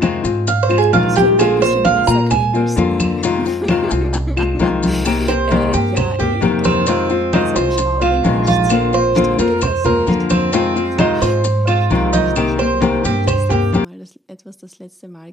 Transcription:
Already playing: F2
0.01 C3 D#3 G#3 C4 F4, high conga, claves, maracas
0.23 G#2 G#3 C4 F4, high conga, maracas
0.47 F5, muted nylon-string guitar stroke, high conga, maracas
0.63 C5
0.69 G#3 C4 F4, high conga, claves, maracas
0.78 G#4
0.92 A#1 C3 D#3 G#3 C4 F4, high conga, maracas
1.15 G4, high conga, maracas
1.38 D3 A#3 C4 F4 G#4, high conga, claves, maracas
1.61 A#3 C4 F4 C5, high conga, maracas
1.84 D3 A#3 C4 F4 F5, high conga, maracas
2.07 A#2 A#3 C4 F4 A#5, high conga, maracas
2.30 G#5, muted nylon-string guitar stroke, high conga, low conga, claves, maracas
2.53 A#3 C4 F4, high conga, maracas
2.76 F2 D3 A#3 C4 F4, high conga, maracas
3.00 high conga, claves, maracas
3.23 C3 D#3 G#3 C4 F4, high conga, maracas
3.46 G#3 C4 F4, high conga, maracas
3.68 C3 D#3 G#3 C4 F4, high conga, claves, maracas
3.91 C2 G#3 C4 F4, high conga, maracas
4.14 muted nylon-string guitar stroke, high conga, maracas
4.37 G#3 C4 F4, high conga, claves, maracas
4.59 C2 C3 D#3 G#3 C4 F4, high conga, maracas
4.83 high conga, maracas
5.05 C3 D#3 A#3 C4 G4, high conga, claves, maracas
5.28 A#3 C4 G4 C5, high conga, maracas
5.50 C3 D#3 A#3 C4 G4, high conga, maracas
5.73 G2 A#3 C4 G4, high conga, maracas
5.96 C5, muted nylon-string guitar stroke, high conga, low conga, claves, maracas
6.19 A#3 C4 G4, high conga, low conga, maracas
6.41 F2 C3 D#3 A#3 C4 G4, high conga, maracas
6.64 C4, high conga, claves, maracas
6.86 C3 D#3 G#3 C4 F4, high conga, maracas
7.10 G#3 C4 F4, high conga, maracas
7.33 C3 D#3 G#3 C4 D#4 F4, high conga, claves, maracas
7.55 C2 G#3 C4 F4 C5, high conga, maracas
7.78 muted nylon-string guitar stroke, high conga, maracas
8.01 G#3 C4 F4, high conga, claves, maracas
8.23 A#1 C3 D#3 G#3 C4 F4, high conga, maracas
8.47 F4, high conga, maracas
8.70 D3 A#3 C4 F4, claves, maracas
8.92 A#3 C4 F4 C5, high conga, maracas
9.15 D3 A#3 C4 F4, high conga, maracas
9.38 F2 A#3 C4 F4 A#4, high conga, maracas
9.61 C5, muted nylon-string guitar stroke, high conga, low conga, claves, maracas
9.84 A#3 C4 F4 A#4, high conga, low conga, maracas
10.07 F2 D3 A#3 C4 F4, high conga, maracas
10.30 C4, high conga, claves, maracas
10.53 C3 D#3 G#3 C4 F4, high conga, maracas
10.76 G#3 C4 F4, high conga, maracas
10.98 C3 D#3 G#3 C4 D#4 F4, high conga, claves, maracas
11.21 G#2 G#3 C4 F4 C5, high conga, maracas
11.44 muted nylon-string guitar stroke, high conga, maracas
11.67 G#3 C4 F4, high conga, claves, maracas
11.90 C2 C3 D#3 G#3 C4 F4, high conga, maracas
12.13 D#4, high conga, maracas
12.36 C3 D#3 A#3 C4 G4, high conga, claves, maracas
12.58 A#3 C4 G4 C5, high conga, maracas
12.80 C3 D#3 A#3 C4 G4, high conga, maracas
13.03 G2 A#3 C4 G4, high conga, maracas
13.27 C5, muted nylon-string guitar stroke, high conga, low conga, claves, maracas
13.49 A#3 C4 G4, high conga, low conga, maracas
13.72 F2 C3 D#3 A#3 C4 G4, high conga, maracas

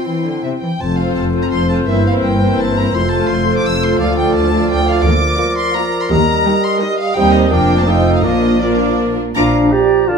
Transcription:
Already playing: C4 G5 C6
0.05 E3 E4
0.25 D3
0.43 C3 E5
0.61 E3 G5
0.79 F1 F2 F3 C4 F4 A4 C5 A5
0.96 C4 F4 A4 C5 F5
1.15 F1 F2 A5
1.34 C4 F4 A4 C5
1.43 A#5
1.51 F1 F2 C6
1.69 C4 F4 A4 C5 A5
1.87 G1 G2 E3 A#3 C4 E4 A#4 C5 E5
2.06 C4 E4 A#4 C5 F5
2.23 G1 G2 G5
2.42 C4 E4 A#4 C5
2.58 G1 G2 A5
2.76 C4 E4 A#4 C5 A#5
2.93 F1 F2 F3 A3 F4 A4 C5 C6
3.12 A3 F4 A4 C5 A5
3.29 F1 F2 C6
3.47 A3 F4 A4 C5
3.57 D6
3.64 F1 F2 E6
3.82 A3 F4 A4 C5 C6
3.99 D2 A3 F4 A4 D5 F5
4.17 A3 F4 A4 D5 G5
4.34 D2 A5
4.52 A3 F4 A4 D5
4.70 D2 G5
4.86 A3 F4 A4 D5 F5
5.04 D2 F3 A#3 F4 A#4 D6
5.39 A#3 F4 A#4
5.57 C6
5.75 A#3 F4 A#4 A#5
6.02 C6
6.10 D#2 G3 A#3 G4 D#5 A#5
6.45 G3 D#4 G4 A#4
6.64 C6
6.80 G3 D#4 G4 A#4 D#5
6.99 F5
7.15 D#2 G3 C4 D#4 G4 C5 D#5 G5
7.33 D#5
7.51 F1 F2 F3 A#3 D4 F4 A#4 D5 G5
7.79 A5
7.86 F3 A3 D#4 F4 A4 C5 D#5 G5
8.15 F5
8.23 A#1 A#2 F3 A#3 D4 F4 A#4 D5 D#5
8.61 F3 A#3 D4 F4 A#4 D5
9.35 A#1 A#2 F3 D4 F4 F5 A#5 D6
9.72 G4 D5 A#5
10.07 D3 F4 D5 A5

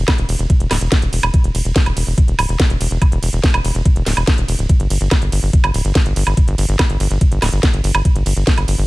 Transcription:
0.08 kick, snare, closed hi-hat, high woodblock
0.18 E1, closed hi-hat
0.29 E1, open hi-hat, ride
0.39 E1, closed hi-hat
0.50 kick, closed hi-hat
0.60 E1, closed hi-hat
0.71 D1, snare, open hi-hat, ride, high woodblock
0.81 E1, closed hi-hat
0.92 kick, snare, closed hi-hat
1.02 E1, closed hi-hat
1.13 E1, open hi-hat, ride
1.23 E1, closed hi-hat, high woodblock
1.34 kick, closed hi-hat
1.44 E1, closed hi-hat
1.55 E1, open hi-hat, ride
1.65 E1, closed hi-hat
1.76 kick, snare, closed hi-hat
1.86 E1, closed hi-hat, high woodblock
1.97 E1, open hi-hat, ride
2.07 E1, open hi-hat
2.18 kick, closed hi-hat
2.28 E1, closed hi-hat
2.39 D1, open hi-hat, ride, high woodblock
2.49 E1, closed hi-hat
2.60 kick, snare, closed hi-hat
2.70 E1, closed hi-hat
2.81 E1, open hi-hat, ride
2.91 E1, closed hi-hat
3.02 kick, closed hi-hat, high woodblock
3.12 E1, closed hi-hat
3.23 E1, open hi-hat, ride
3.33 E1, closed hi-hat
3.44 kick, snare, closed hi-hat
3.54 E1, closed hi-hat, high woodblock
3.64 E1, open hi-hat, ride
3.75 E1, closed hi-hat
3.85 kick, closed hi-hat
3.96 E1, closed hi-hat
4.06 D1, snare, open hi-hat, ride
4.17 E1, closed hi-hat, high woodblock
4.27 kick, snare, closed hi-hat
4.38 E1, closed hi-hat
4.48 E1, open hi-hat, ride
4.59 D1, closed hi-hat
4.69 kick, closed hi-hat
4.80 G1, closed hi-hat
4.90 G1, open hi-hat, ride
5.01 G1, closed hi-hat
5.11 kick, snare, closed hi-hat, high woodblock
5.22 G1, closed hi-hat
5.32 G1, open hi-hat, ride
5.43 G1, open hi-hat
5.53 kick, closed hi-hat
5.64 G1, closed hi-hat, high woodblock
5.74 D1, open hi-hat, ride
5.85 G1, closed hi-hat
5.95 kick, snare, closed hi-hat
6.06 G1, closed hi-hat
6.16 G1, open hi-hat, ride
6.27 G1, closed hi-hat, high woodblock
6.37 kick, closed hi-hat
6.48 G1, closed hi-hat
6.58 G1, open hi-hat, ride
6.69 G1, closed hi-hat
6.79 kick, snare, closed hi-hat, high woodblock
6.90 G1, closed hi-hat
7.00 G1, open hi-hat, ride
7.11 G1, closed hi-hat
7.21 kick, closed hi-hat
7.32 G1, closed hi-hat
7.42 D1, snare, open hi-hat, ride, high woodblock
7.53 G1, closed hi-hat
7.63 kick, snare, closed hi-hat
7.74 G1, closed hi-hat
7.84 G1, open hi-hat, ride
7.95 G1, closed hi-hat, high woodblock
8.05 kick, closed hi-hat
8.15 G1, closed hi-hat
8.26 G1, open hi-hat, ride
8.36 G1, closed hi-hat
8.47 kick, snare, closed hi-hat
8.57 G1, closed hi-hat, high woodblock
8.68 G1, open hi-hat, ride
8.78 G1, open hi-hat

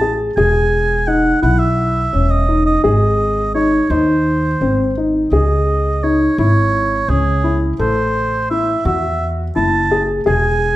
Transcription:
Already playing: A1 A5
0.01 G#4
0.37 E1 G#4 G#5
1.07 D#4 F#5
1.42 B1 E4 F#5
1.59 E5
2.13 E1 C#4
2.31 D#5
2.49 D#4
2.66 D#5
2.84 G#1 G#4 D#5
3.55 D#4 C#5
3.90 D#2 D#4 C5
4.61 G#1 C4
4.97 D#4
5.31 C#2 G#4 D#5
6.03 D#4 C#5
6.38 G#1 E4 C#5
7.08 C#2 C#4 G#4
7.44 E4
7.79 A1 A4 C5
8.50 E4 E5
8.85 E2 F#4 E5
9.56 F#1 E4 A5
9.91 G#4
10.26 E1 G#4 G#5

